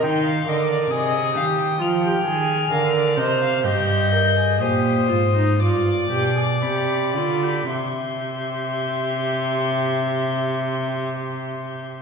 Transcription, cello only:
X:1
M:4/4
L:1/8
Q:1/4=60
K:Cm
V:1 name="Cello" clef=bass
E, D, C, E, F, E, D, C, | G,,2 B,, A,, G,, =B,, C, D, | C,8 |]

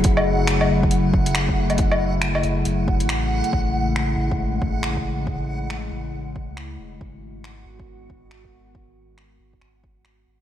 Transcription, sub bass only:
X:1
M:4/4
L:1/16
Q:"Swing 16ths" 1/4=138
K:F#dor
V:1 name="Sub bass" clef=bass
F,,,6 F,,,4 F,,,6- | F,,,6 F,,,2 F,,,3 A,,,4 z | A,,,6 A,,,4 A,,,6- | A,,,6 A,,,2 A,,,3 C,,3 E,,,2 |
G,,,6 G,,,4 G,,,6- | G,,,6 G,,,2 G,,,4 G,,,2 G,,,2 |]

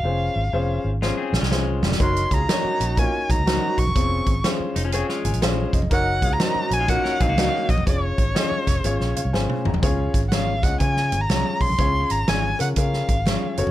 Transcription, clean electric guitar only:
X:1
M:4/4
L:1/16
Q:"Swing" 1/4=123
K:Db
V:1 name="Clean electric guitar"
z8 [A,F] [CA]2 [A,F]4- [A,F] | z16 | z6 E [F,D] [CA] [A,F]6 z | z6 z [A,F] [B,G] [DB] [CA] [B,G]4- [B,G] |
z16 | z16 | z16 |]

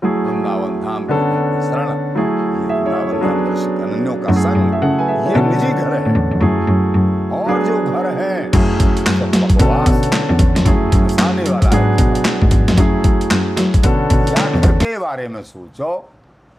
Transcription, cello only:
X:1
M:4/4
L:1/16
Q:"Swing 16ths" 1/4=113
K:F#m
V:1 name="Cello" clef=bass
z16 | z16 | F,,2 F,, z C,2 z2 B,,2 z3 A,, E,, ^E,, | F,,2 F,, z F,,2 z8 z2 |
F,,2 F,, z F,, z F, z B,,2 B,,2 z E,, E,, ^E,, | F,,2 F,, z F,, z F, z G,,2 B,,2 z G,, E,, ^E,, | F,,2 F,, z F,, z F, z B,,2 B,,2 z E,, E,, ^E,, |]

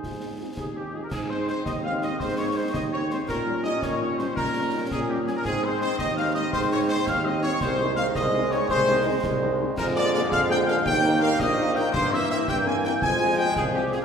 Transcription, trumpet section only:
X:1
M:6/8
L:1/16
Q:3/8=111
K:Ab
V:1 name="Trumpet section"
A6 A2 G2 A B | A2 c2 c2 e2 f2 e2 | c2 d2 c2 e2 d2 c2 | B4 e2 d4 c2 |
B6 A2 G2 A B | A2 c2 c2 e2 f2 e2 | c2 d2 c2 f2 e2 d2 | c4 f2 e4 d2 |
c6 z6 | B2 =d2 d2 f2 g2 f2 | g4 f2 e4 g2 | c2 =e2 e2 g2 a2 g2 |
a4 g2 A2 G2 A z |]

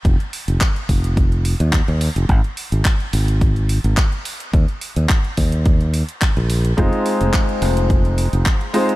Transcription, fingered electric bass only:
X:1
M:4/4
L:1/16
Q:"Swing 16ths" 1/4=107
K:Ebmix
V:1 name="Fingered electric bass" clef=bass
F,,, z2 F,,, z2 F,,,4- F,,, E,, z E,, z F,,, | A,,, z2 A,,, z2 A,,,4- A,,, A,,, z4 | E,, z2 E,, z2 E,,4- E,, z2 B,,,3 | F,,, z2 F,,, z2 F,,,4- F,,, F,,, z4 |]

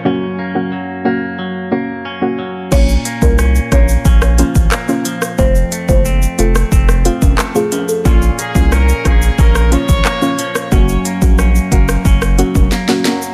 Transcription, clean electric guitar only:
X:1
M:4/4
L:1/8
Q:1/4=90
K:Bbm
V:1 name="Clean electric guitar"
[G,,D] B, G, B, G, B, D G, | [B,,D] B, D B, D F, B, F, | [F,,C] =A, C A, C F, A, F, | [B,,D] B, D B, D F, B, F, |
[G,,D] B, D B, D G, B, G, |]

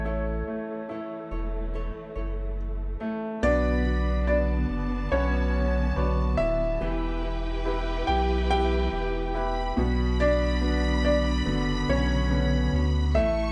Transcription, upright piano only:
X:1
M:4/4
L:1/8
Q:1/4=71
K:Bm
V:1 name="Upright piano"
[A,E] A, E4 z A, | B,2 [Bd]2 [Bcf]2 [Bcd]2 | E,2 [EGB]2 [EGB]2 [EGB] B,,- | B,, [B,D]2 [D,B,]2 [D,B,C]2 A, |]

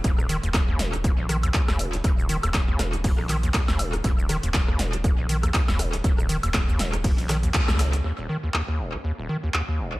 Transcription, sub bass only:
X:1
M:4/4
L:1/16
Q:"Swing 16ths" 1/4=120
K:Cphr
V:1 name="Sub bass" clef=bass
E,,,3 E,,,3 E,,,3 B,,,3 z E,,,3 | E,,,3 E,,,3 E,,,3 B,,,3 z E,,,3 | E,,,3 E,,,3 E,,,3 B,,,3 z E,,,3 | E,,,3 E,,,3 E,,,3 B,,,3 z D,,3 |
z16 |]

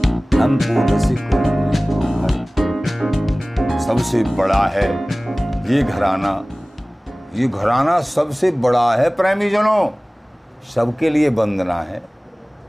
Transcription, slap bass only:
X:1
M:4/4
L:1/16
Q:"Swing 16ths" 1/4=107
K:Bbm
V:1 name="Slap bass" clef=bass
B,,, z F,, z B,,2 A,,,2 B,,2 =G,,,2 A,,,2 B,,,2 | B,,, z F,, z B,,2 A,,,2 B,,2 E,, z B,,, z B,,, z | B,,, z F,, z B,,2 A,,,2 B,,2 E,, z B,,, z B,,, z | B,,, z F,, z B,,2 A,,,2 B,,2 E,, z B,,, z B,,, z |
B,,, z F,, z B,,2 A,,,2 B,,2 E,, z B,,, z B,,, z |]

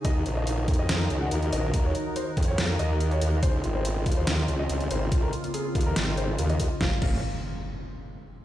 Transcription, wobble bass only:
X:1
M:4/4
L:1/8
Q:1/4=142
K:Fphr
V:1 name="Wobble bass" clef=bass
E,, B,,,2 F,, F,, D,, E,, B,,, | E,, z2 F,, F,, E,,2 E,, | D,, A,,,2 E,, E,, D,, D,, A,,, | D,, z2 E,, A,,,2 E,, E,, |
F,,, F,,, z6 |]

